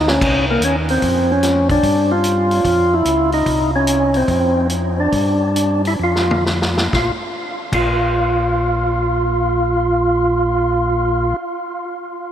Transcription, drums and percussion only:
0.08 snare medium
0.21 kick medium
0.21 crash medium
0.62 closed hi-hat medium
0.89 open hi-hat soft
1.02 kick soft
1.02 open hi-hat soft
1.43 snare soft
1.43 closed hi-hat soft
1.69 kick medium
1.69 open hi-hat soft
1.83 kick soft
1.83 open hi-hat soft
2.24 closed hi-hat medium
2.51 open hi-hat soft
2.65 kick soft
2.65 open hi-hat soft
3.05 closed hi-hat soft
3.32 open hi-hat soft
3.46 kick soft
3.46 open hi-hat soft
3.87 closed hi-hat medium
4.14 open hi-hat soft
4.28 kick soft
4.28 open hi-hat soft
4.70 closed hi-hat soft
5.12 kick soft
5.12 open hi-hat soft
5.56 closed hi-hat soft
5.85 open hi-hat soft
6.16 snare soft
6.31 high tom medium
6.46 snare medium
6.62 snare medium
6.77 snare medium
6.93 kick medium
6.93 snare medium
7.73 kick soft
7.73 crash medium

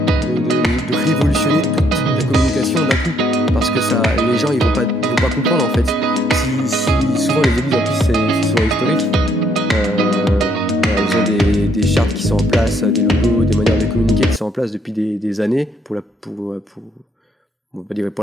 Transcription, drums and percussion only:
0.08 kick loud
0.22 closed hi-hat medium
0.51 closed hi-hat medium
0.65 finger snap loud
0.65 kick loud
0.79 closed hi-hat medium
1.07 closed hi-hat medium
1.21 kick loud
1.21 high tom medium
1.35 closed hi-hat medium
1.35 high tom medium
1.50 mid tom medium
1.64 closed hi-hat medium
1.78 kick loud
1.92 closed hi-hat soft
1.92 mid tom medium
2.06 floor tom medium
2.20 closed hi-hat medium
2.20 floor tom medium
2.34 kick loud
2.34 crash medium
2.48 closed hi-hat medium
2.77 closed hi-hat medium
2.91 finger snap loud
2.91 kick loud
3.05 closed hi-hat medium
3.33 closed hi-hat medium
3.48 kick loud
3.62 closed hi-hat medium
3.90 closed hi-hat medium
4.04 finger snap loud
4.04 kick loud
4.18 closed hi-hat soft
4.47 closed hi-hat medium
4.61 kick loud
4.75 closed hi-hat medium
5.04 closed hi-hat medium
5.17 finger snap loud
5.17 kick loud
5.32 closed hi-hat medium
5.60 closed hi-hat medium
5.74 kick loud
5.88 closed hi-hat medium
6.16 closed hi-hat medium
6.31 finger snap loud
6.31 kick loud
6.45 closed hi-hat soft
6.73 closed hi-hat medium
6.87 kick loud
7.01 closed hi-hat medium
7.30 closed hi-hat medium
7.44 finger snap loud
7.44 kick loud
7.58 closed hi-hat medium
7.86 closed hi-hat medium
8.01 kick loud
8.14 closed hi-hat medium
8.43 closed hi-hat medium
8.57 finger snap loud
8.57 kick loud
8.71 closed hi-hat soft
9.00 closed hi-hat medium
9.14 kick loud
9.28 closed hi-hat medium
9.56 closed hi-hat medium
9.70 finger snap loud
9.70 kick loud
9.84 closed hi-hat medium
10.13 closed hi-hat medium
10.27 kick loud
10.41 closed hi-hat medium
10.69 closed hi-hat medium
10.83 finger snap loud
10.83 kick loud
10.97 closed hi-hat soft
11.12 finger snap medium
11.26 closed hi-hat medium
11.40 kick loud
11.40 snare medium
11.54 closed hi-hat medium
11.83 closed hi-hat medium
11.97 kick loud
11.97 snare medium
12.11 closed hi-hat medium
12.39 closed hi-hat medium
12.53 kick loud
12.53 snare medium
12.67 closed hi-hat medium
12.96 closed hi-hat medium
13.10 kick loud
13.10 snare medium
13.24 closed hi-hat soft
13.53 closed hi-hat medium
13.66 kick loud
13.66 snare medium
13.80 closed hi-hat medium
14.09 closed hi-hat medium
14.23 kick loud
14.23 snare medium

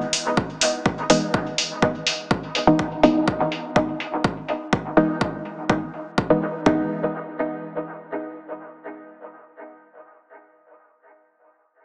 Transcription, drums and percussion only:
0.13 open hi-hat medium
0.37 kick loud
0.61 open hi-hat medium
0.86 kick loud
1.10 open hi-hat medium
1.34 kick loud
1.58 open hi-hat medium
1.82 kick loud
2.07 open hi-hat medium
2.31 kick loud
2.55 open hi-hat medium
2.79 kick loud
3.03 open hi-hat medium
3.28 kick loud
3.52 open hi-hat medium
3.76 kick loud
4.00 open hi-hat medium
4.24 kick loud
4.48 open hi-hat medium
4.73 kick loud
4.97 open hi-hat medium
5.21 kick loud
5.45 open hi-hat medium
5.70 kick loud
5.94 open hi-hat medium
6.18 kick loud
6.42 open hi-hat medium
6.66 kick loud

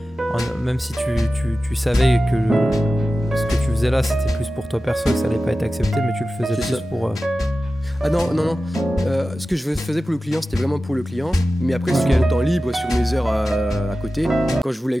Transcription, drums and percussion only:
0.38 snare soft
0.38 hi-hat pedal soft
0.92 snare soft
1.17 brush sweep soft
1.17 snare soft
1.94 snare soft
1.94 hi-hat pedal medium
2.72 brush sweep soft
2.72 snare soft
3.49 snare soft
3.49 hi-hat pedal soft
4.03 snare soft
4.27 brush sweep soft
4.27 snare soft
5.06 snare soft
5.06 hi-hat pedal soft
5.83 brush sweep soft
5.83 snare soft
6.61 snare soft
6.61 hi-hat pedal soft
7.15 snare soft
7.39 brush sweep soft
7.39 snare soft
8.18 snare soft
8.18 hi-hat pedal soft
8.74 snare soft
8.97 brush sweep soft
8.97 snare soft
9.77 snare soft
9.77 hi-hat pedal soft
10.31 snare soft
10.55 brush sweep soft
10.55 snare soft
11.33 snare medium
11.33 hi-hat pedal soft
11.87 snare soft
12.11 brush sweep soft
12.11 snare soft
12.90 snare soft
12.90 hi-hat pedal soft
13.45 snare soft
13.70 brush sweep soft
13.70 snare soft
14.48 snare medium
14.48 hi-hat pedal soft

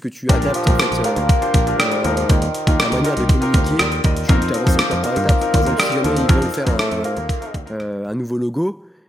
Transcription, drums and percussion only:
0.29 kick loud
0.29 closed hi-hat medium
0.42 closed hi-hat soft
0.54 closed hi-hat medium
0.67 kick medium
0.67 closed hi-hat soft
0.79 cross-stick loud
0.79 closed hi-hat medium
0.92 closed hi-hat soft
1.04 closed hi-hat medium
1.16 closed hi-hat soft
1.29 kick medium
1.29 closed hi-hat medium
1.42 closed hi-hat soft
1.54 kick medium
1.54 closed hi-hat medium
1.67 closed hi-hat soft
1.80 cross-stick loud
1.80 closed hi-hat medium
1.92 closed hi-hat soft
2.04 closed hi-hat medium
2.17 closed hi-hat medium
2.29 kick loud
2.29 closed hi-hat medium
2.42 closed hi-hat soft
2.55 closed hi-hat medium
2.67 kick medium
2.67 closed hi-hat soft
2.80 cross-stick loud
2.80 closed hi-hat medium
2.92 closed hi-hat soft
3.05 closed hi-hat medium
3.17 closed hi-hat medium
3.29 kick medium
3.29 closed hi-hat medium
3.42 closed hi-hat soft
3.54 kick medium
3.54 closed hi-hat medium
3.66 closed hi-hat soft
3.79 cross-stick loud
3.79 closed hi-hat medium
3.92 closed hi-hat soft
4.04 kick medium
4.04 closed hi-hat medium
4.17 closed hi-hat medium
4.29 kick loud
4.29 closed hi-hat medium
4.42 closed hi-hat medium
4.54 closed hi-hat medium
4.67 kick medium
4.67 closed hi-hat soft
4.79 cross-stick loud
4.79 closed hi-hat medium
4.91 closed hi-hat soft
5.04 closed hi-hat medium
5.16 closed hi-hat medium
5.29 kick medium
5.29 closed hi-hat medium
5.42 closed hi-hat soft
5.54 kick medium
5.54 closed hi-hat medium
5.66 closed hi-hat soft
5.80 cross-stick loud
5.80 closed hi-hat medium
5.92 closed hi-hat soft
6.04 closed hi-hat medium
6.17 closed hi-hat medium
6.29 kick loud
6.29 closed hi-hat medium
6.42 closed hi-hat soft
6.54 closed hi-hat medium
6.67 kick medium
6.67 closed hi-hat medium
6.79 cross-stick loud
6.79 closed hi-hat medium
6.91 closed hi-hat soft
7.04 closed hi-hat medium
7.17 closed hi-hat medium
7.29 kick medium
7.29 closed hi-hat medium
7.42 closed hi-hat soft
7.54 kick medium
7.54 closed hi-hat medium
7.67 closed hi-hat medium
7.80 cross-stick loud
7.80 closed hi-hat medium
7.93 closed hi-hat soft
8.05 kick medium
8.05 open hi-hat medium
8.17 closed hi-hat medium

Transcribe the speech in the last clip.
que tu adaptes, en fait, euh, euh, ta manière de communiquer. Tu t'avances étape par étape. Par exemple, si jamais ils veulent faire un, un nouveau logo,